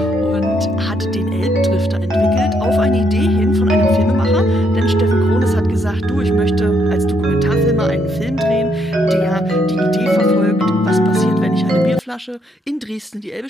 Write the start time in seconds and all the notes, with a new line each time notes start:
Already playing: F2 D5
0.02 F2 G3 D#4
0.10 G3 D#4 C5
0.16 F2 D#4
0.21 G3
0.26 F2 D#4
0.31 G3
0.43 F#2 A3 C#4 E5
0.50 F#2 A3 C#4
0.58 A3 C#4
0.64 F#2 A3
0.68 C#4
0.74 F#2 A3 C#4
0.83 F#2 A3 C#4
0.91 A3 C#4
0.97 F#2 A3 A4
1.02 A3 C#4
1.07 F#2
1.12 A3 C#4
1.16 F#2 C#4
1.23 F#2 A3
1.27 A3 C#4
1.35 F#2 C#4
1.40 A3 B4
1.44 F#2 C#4
1.48 A3
1.56 F#2 A3 C#4 C#5
2.10 E2 G#3 F#4 E5
2.24 G#5
2.38 F#5
2.52 D#5
2.64 E2 G#3 F#4 E5
2.71 E2 G#3 F#4
2.78 F#4
2.83 E2 G#3 F#4
2.92 G#3 F#4
2.97 E2 G#3 F#4
3.06 E2 G#3 F#4
3.13 G#3 F#4
3.18 E2 F#4
3.26 E2 G#3 F#4
3.34 E2 G#3 F#4
3.42 G#3 F#4
3.48 E2 F#4
3.52 G#3 F#4
3.59 E2 G#3 F#4
3.70 F#2 A3 E4 D#5
3.77 A3 E4
3.81 F#2 C#5
3.86 A3 E4
3.94 F#2 A3 E4
4.04 F#2 A3 E4
4.13 F#2 A3 E4
4.22 A3 E4 B4
4.27 F#2 A3 E4
4.38 F#2 A3 E4 A4
4.46 A3 E4
4.50 F#2 E4
4.56 A3
4.63 F#2 A3 E4
4.72 F#2 A3 E4
4.80 A3 E4 G#4
4.84 F#2 E4
4.91 F#2 A3
4.97 A3 E4
5.05 F#2 A3 E4
5.11 E4 F#4
5.17 F#2 A3
5.24 A3 E4
5.29 F#2 E4
5.42 E2 F#3 D#4 A4
6.03 E2 F#3 D#4 G#4
6.10 E2 F#3 D#4 G#4
6.17 F#3 D#4 G#4
6.22 E2 G#4
6.27 F#3 D#4
6.31 E2 F#3 G#4
6.35 D#4 G#4
6.44 E2 F#3 D#4 G#4
6.52 E2 F#3 D#4 G#4
6.59 E2 F#3 D#4 G#4
6.67 F#3 D#4 G#4
6.73 E2 D#4 G#4
6.80 F#3 D#4 G#4
6.84 E2 F#3 G#4
6.90 D#4
6.95 E2 F#3 D#4
7.05 E2 F#3 D#4
7.12 F#3 D#4
7.24 C#3 C#4 G#4
7.52 E3 C#4 A#4
7.80 D#3 E4 C#5
8.09 E3
8.38 A#3 G#4 E5
8.65 E3
8.93 E3 F#4 D#5
9.08 E4 C#5
9.21 F#3
9.50 E3 D#4 B4
9.78 F#3 F#4 D#5
10.06 G#3 E4 C#5
10.20 D#4 B4
10.33 F#3
10.61 A2 A3 E4
10.88 F#3 A3 F#4
11.15 E3 C4 A4
11.42 F#3
11.69 E3 E4 C5